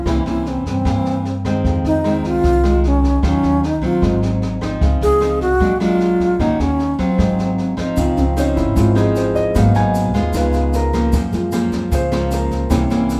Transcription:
Already playing: F4
0.05 C2 C3 E3 A#3 C#4 E4, kick, cross-stick, snare
0.25 C2 E3 A#3 C#4 E4, snare
0.46 C4, snare
0.65 G2 C4, kick, snare
0.85 G2 E3 A#3, kick, cross-stick, snare
1.05 snare
1.25 snare
1.45 D#3 G#3 C4, kick, cross-stick, snare
1.65 F2, kick, snare
1.84 F2 D#4, snare
2.04 D#3 G#3 C4, cross-stick, snare
2.24 C2 F4, kick, snare
2.44 C2, kick, snare
2.63 D#3 G#3, cross-stick, snare
2.84 C#4, snare
3.03 kick, snare
3.23 D#2 D#3 F#3 C#4 F4, kick, cross-stick, snare
3.43 D#2, snare
3.63 D#4, snare
3.82 A#1 F#3 C4 F4, kick, snare
4.02 G#1 G#2, kick, cross-stick, snare
4.22 snare
4.42 snare
4.61 F3 C4 D#4, kick, cross-stick, snare
4.81 C#2 C#3, kick, snare
5.01 C#2 G#4, snare
5.21 F3 C4 D#4, cross-stick, snare
5.41 C2 F#4, kick, snare
5.60 A#1 A#2 F#3 G#3 D4, kick, snare
5.80 F#3 G#3 D4 F4, cross-stick, snare
6.00 snare
6.20 kick, snare
6.39 D#2 D#3 A#3 C#4 D#4 F#4, kick, cross-stick, snare
6.59 D#2 C#4, snare
6.79 snare
6.99 D#2 F#3 C4 F4, kick, snare
7.18 G#1 G#2, kick, cross-stick, snare
7.39 snare
7.58 snare
7.77 F3 C4 D#4, kick, cross-stick, snare
7.97 C#2 C#3 C4 D#4 F4, kick, snare, shaker
8.17 C#2 C4, snare, shaker
8.37 F3 C4 C#4 D#4, cross-stick, snare, shaker
8.56 G#1 E4, kick, snare, shaker
8.76 G#1 G#2 F4, kick, snare, shaker
8.95 F3 C4 D#4 G#4, cross-stick, snare, shaker
9.16 C5, snare, shaker
9.35 D#5, kick, snare, shaker
9.54 G#1 G#2 F#3 A#3 B3 D#4 F#4 F5, kick, cross-stick, snare, shaker
9.75 G#1 F#3 B3 D#4 G#5, snare, shaker
9.95 snare, shaker
10.14 D#2 G#3 B3 F4, kick, snare, shaker
10.33 C#2 C#3 B3 D#4 F4 B4, kick, cross-stick, snare, shaker
10.53 snare, shaker
10.73 A#4, snare, shaker
10.93 F3 A#3 C#4, kick, cross-stick, snare, shaker
11.13 F#2, kick, snare, shaker
11.32 F#2 G#3 A#3 F4, snare, shaker
11.52 F3 A#3 C#4, cross-stick, snare, shaker
11.72 C#2, kick, snare, shaker
11.91 C#2 C#3 C5, kick, snare, shaker
12.12 F3 G#3 A#3 C#4 F4, cross-stick, snare, shaker
12.31 A#4, snare, shaker
12.51 kick, snare, shaker
12.70 C2 C3 E3 A#3 C#4 E4, kick, cross-stick, snare, shaker
12.90 C2 E3 A#3 C#4, snare, shaker
13.10 snare, shaker

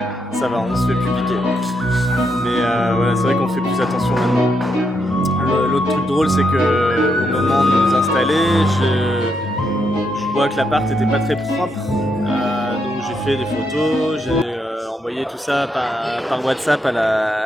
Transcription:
Already playing: G#2 B3 D#4 B4 G#5
0.32 B3 D#4 D#5 B5
0.51 B2
0.55 F#3
0.60 D#4
0.64 B1 B4 D#6
0.69 B2
1.05 B3 D#4 D#5 C#6
1.43 B3 D#4 D#5 B5
1.80 B1 B2 F#6
2.17 B3 D#4 D#5 D#6
2.54 B3 D#4 D#5
2.73 A#2
2.77 F#3
2.82 E4
2.86 A#1 A#2 C#5
2.90 C#6
3.26 C#4 F#4 E5
3.46 A#5
3.64 C#4 F#4 E5 C#6
3.82 B2
3.87 F#3
3.91 D#4
3.96 B2 D#5
4.00 B1 B5
4.36 D#4 F#4 D#5
4.74 D#4 F#4 D#5
4.93 F#2
4.97 A3
5.01 D#4
5.06 D#5 C#6
5.10 F#1 F#2
5.47 D#4 A4 D#5
5.85 D#4 A4 D#5
6.21 F#1 F#2 D#6
6.58 D#4 A4 D#5
6.90 G#6
6.96 D#4 A4 D#5 F#6
7.16 G2
7.20 A#3
7.25 E4
7.29 C#5 D#6
7.33 G1 G2
7.70 E4 A#4 C#5
8.08 E4 A#4 C#5 C#6
8.45 G1 G2 C6
8.81 E4 A#4 C#5 A#5
9.21 E4 A#4 C#5
9.40 G#2
9.45 G#3
9.49 D#4
9.54 C5
9.58 G#1 G#2 C6
9.95 D#4 G#4 C5
10.35 D#4 G#4 C5 G#5
10.54 A2
10.59 C#4
10.63 C#5
10.72 A1 A2 F#5
11.09 C#4 E4 C#5
11.30 E5
11.49 C#4 E4 C#5
11.71 G#2
11.75 G#3
11.79 D#4
11.84 G#1 G#2 C5
11.88 G#2 A5
12.28 C4 D#4 D#5 G#5
12.70 C4 D#4 C#5
13.10 G#1 G#2 C5
13.50 C4 D#4 E5
13.91 C4 D#4 D#5
14.29 C#2 C#3 E3 E4 G#5

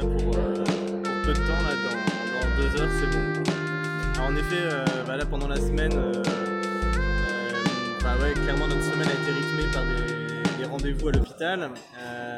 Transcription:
Already playing: G1 G3 F4
0.00 A4 A#4
0.19 closed hi-hat
0.32 G3 F4 A4 C5, closed hi-hat
0.55 closed hi-hat
0.66 snare, closed hi-hat
0.87 closed hi-hat
1.04 A4, closed hi-hat
1.24 A1, closed hi-hat
1.35 G1 A#4, closed hi-hat
1.60 closed hi-hat
1.71 closed hi-hat
1.91 C5, closed hi-hat
2.07 snare, closed hi-hat
2.27 closed hi-hat
2.42 A#1 A#4, closed hi-hat
2.62 closed hi-hat
2.76 D#1 D#3 D4 F4 G4, closed hi-hat
2.98 closed hi-hat
3.10 D#3 D4 F4 G4, closed hi-hat
3.35 closed hi-hat
3.45 F4, snare, closed hi-hat
3.67 closed hi-hat
3.84 closed hi-hat
4.03 F1, closed hi-hat
4.15 D#1 G4, closed hi-hat
4.39 closed hi-hat
4.50 closed hi-hat
4.70 closed hi-hat
4.87 snare, closed hi-hat
5.06 closed hi-hat
5.21 D1, closed hi-hat
5.41 closed hi-hat
5.54 G1 G3 F4 A4 A#4, closed hi-hat
5.77 closed hi-hat
5.89 G3 F4 A4 B4, closed hi-hat
5.98 C5
6.14 closed hi-hat
6.24 A4, snare, closed hi-hat
6.46 closed hi-hat
6.63 closed hi-hat
6.82 A1, closed hi-hat
6.93 G1 C5, closed hi-hat
7.18 closed hi-hat
7.29 closed hi-hat
7.49 D5, closed hi-hat
7.66 snare, closed hi-hat
7.85 closed hi-hat
8.00 A#1 C5, closed hi-hat
8.20 closed hi-hat
8.34 D#1 D#3 D4 F4 G4 A#4, closed hi-hat
8.57 closed hi-hat
8.69 D#3 D4 F4 G4, closed hi-hat
8.93 closed hi-hat
9.04 snare, closed hi-hat
9.25 closed hi-hat
9.43 closed hi-hat
9.61 F1, closed hi-hat
9.73 D#1, closed hi-hat
9.97 closed hi-hat
10.08 closed hi-hat
10.29 closed hi-hat
10.45 snare, closed hi-hat
10.64 closed hi-hat
10.79 D1, closed hi-hat
10.99 closed hi-hat
11.14 G1 G3 F4 A4 A#4, kick, closed hi-hat

